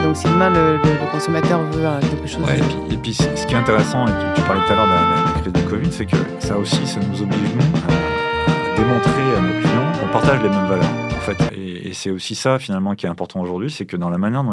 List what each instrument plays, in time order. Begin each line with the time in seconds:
Already playing: fingered electric bass F2, upright piano F3 A3 C4 D#4, violin section F4 F5, tenor saxophone G4
0.24 upright piano F3 A3 C4 A4, clean electric guitar A3 C4 F4 A4, tenor saxophone A4, snare, closed hi-hat
0.54 fingered electric bass F1, kick, snare, closed hi-hat
0.83 fingered electric bass G1, upright piano G3 A#3 D4 A#4, violin section A4 A5, tenor saxophone A#4, kick, snare, closed hi-hat
1.00 tenor saxophone G4
1.14 closed hi-hat
1.28 fingered electric bass G1, violin section G4 G5
1.43 upright piano G3 A#3 D4 A#4, clean electric guitar A#3 D4 G4 A#4, violin section F4 F5, snare, closed hi-hat
1.58 muted fingered electric bass stroke
1.72 fingered electric bass A#1, violin section G4 G5, kick, closed hi-hat
2.01 fingered electric bass D#2, upright piano G3 A#3 D#4 A#4, violin section A4 A5, snare, closed hi-hat
2.30 fingered electric bass D#2, upright piano G3 A#3 D#4 A#4, violin section G4 G5, closed hi-hat
2.61 upright piano G3 A#3 D#4 A#4, clean electric guitar A#3 D#4 G4 A#4, snare, closed hi-hat
2.90 fingered electric bass C2, kick, closed hi-hat
3.19 fingered electric bass D2, upright piano F3 A3 D4 A4, violin section A4 A5, kick, snare, closed hi-hat
3.49 tenor saxophone C4, kick, closed hi-hat
3.63 fingered electric bass D2, violin section G4 G5
3.78 upright piano F3 A3 D4 A4, clean electric guitar A3 D4 F4 A4, violin section F4 F5, snare, closed hi-hat
3.82 tenor saxophone D4
3.93 muted fingered electric bass stroke
4.07 fingered electric bass F2, violin section G4 G5, kick, closed hi-hat
4.36 fingered electric bass F2, upright piano F3 A3 C4 A4, tenor saxophone F4, violin section A4 A5, snare, closed hi-hat
4.54 tenor saxophone A4
4.66 fingered electric bass F2, upright piano F3 A3 C4 A4, violin section F4 F5, closed hi-hat
4.96 upright piano F3 A3 C4 A4, clean electric guitar A3 C4 F4 A4, snare
5.15 snare
5.25 fingered electric bass D#2, snare
5.35 floor tom
5.54 fingered electric bass F2, upright piano F3 A3 C4 A4, violin section C4 A4 F5, kick, snare, closed hi-hat
5.84 kick, closed hi-hat
5.99 fingered electric bass F2
6.12 upright piano F3 A3 C4 A4, clean electric guitar A3 C4 F4 A4, snare, closed hi-hat
6.28 muted fingered electric bass stroke, closed hi-hat
6.42 fingered electric bass A2, upright piano F3 A3 C4 A4, kick, closed hi-hat
6.71 upright piano F3 A3 C4 A4, snare, closed hi-hat
7.01 fingered electric bass C3, closed hi-hat
7.30 upright piano F3 A3 C4 A4, clean electric guitar A3 C4 F4 A4, snare
7.45 snare
7.59 fingered electric bass D2, snare
7.74 snare
7.88 fingered electric bass D#2, upright piano A#3 D#4 G4, tenor saxophone A#4, violin section D#5 D#6, kick, snare, crash
8.18 closed hi-hat
8.33 fingered electric bass D#2
8.47 clean electric guitar A#3 D#4 G4 A#4, upright piano A#3 D#4 G4, snare, closed hi-hat
8.62 muted fingered electric bass stroke
8.76 fingered electric bass G2, horn section D#3 A#3 G4, tenor saxophone G4, kick, closed hi-hat
9.05 horn section D#3 A#3 G4, upright piano A#3 D#4 G4, kick, snare, closed hi-hat
9.35 fingered electric bass A#2, horn section D#3 A#3 G4, tenor saxophone D#4, kick, closed hi-hat
9.64 horn section D#3 A#3 G4, clean electric guitar A#3 D#4 G4 A#4, upright piano A#3 D#4 G4, tenor saxophone D4, snare, closed hi-hat
9.94 fingered electric bass A1, tenor saxophone D4, snare, closed hi-hat
10.23 fingered electric bass A#1, upright piano A#3 D4 F4, violin section D5 D6, kick, snare, closed hi-hat
10.52 closed hi-hat
10.67 fingered electric bass A#1
10.81 fingered electric bass A#2, clean electric guitar A#3 D4 F4 A#4, upright piano A#3 D4 G4, snare, closed hi-hat
11.10 fingered electric bass F2, horn section D3 A#3 F4, kick, closed hi-hat
11.39 horn section D3 A#3 F4, upright piano A#3 D4 F4, kick, snare, closed hi-hat